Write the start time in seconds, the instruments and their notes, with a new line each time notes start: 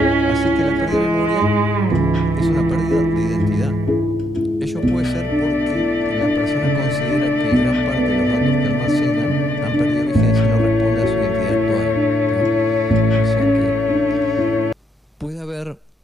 Already playing: felt piano C#2 G#2, cello C#4
0.00 felt piano E4 G#4
0.45 felt piano E4
0.91 cello G#3, felt piano E4 G#4
1.41 felt piano G#2
1.90 felt piano C#2, cello E3
2.40 felt piano E4
2.90 felt piano E4 G#4
3.39 felt piano G#2
3.87 felt piano E4 G#4
4.36 felt piano E4
4.82 felt piano B1, cello A3, violin D5
5.29 felt piano D4
5.74 felt piano E4
6.19 felt piano D4
6.63 felt piano C#3
7.08 felt piano D4
7.52 felt piano B1
7.96 felt piano B3
8.41 felt piano C#3
8.85 felt piano D4
9.28 felt piano C#3
9.71 felt piano D4
10.14 felt piano A1, cello A3, violin C#5
10.59 felt piano E4
11.03 felt piano F#4
11.49 felt piano E4
11.93 felt piano D4
12.41 felt piano E4
12.90 felt piano A1
13.39 felt piano C#4
13.88 felt piano D4
14.38 felt piano E4